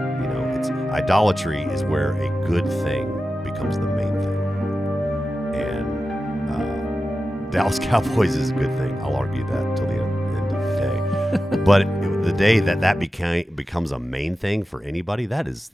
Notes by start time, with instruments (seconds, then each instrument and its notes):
Already playing: upright piano G2 C4 D#4 G4, cello section C3, analog synth pad D#3 C4 G4, soft synth lead F5
0.19 upright piano C4 D#4 G4, soft synth lead D#5
0.69 upright piano C4 D#4 G4
1.19 cello section G2
1.66 upright piano C4 D#4 G4, soft synth lead C5
2.65 upright piano C4 D4 G4, soft synth lead C5
2.71 upright piano D#4
3.18 soft synth lead D#5
3.62 upright piano G2 D3 A#3 D4 G4, cello section G2, analog synth pad D3 A#3, soft synth lead D5
4.11 upright piano A#3 D4 A#4
4.15 soft synth lead D5
4.61 upright piano A#3 D4 G4
5.12 cello section D2
5.59 upright piano A#3 D4 G4
6.10 upright piano G5
6.58 upright piano A#3 D4 G4 F5
6.84 upright piano D#5
7.08 upright piano D5
7.57 upright piano G2 C4 D#4 G4, cello section C3, analog synth pad D#3 C4
8.05 upright piano C4 D#4 G4
8.56 upright piano C4 D#4 G4
9.05 cello section G2, soft synth lead C5
9.53 upright piano C4 D#4 G4
10.52 upright piano C4 D#4 G4, soft synth lead D5
11.49 cello section G2, upright piano G2 D3 A#3 D4 G4, analog synth pad D3 A#3, soft synth lead G4
12.01 upright piano A#3 D4 A4
12.49 upright piano A#3 D4 G4
12.99 cello section D2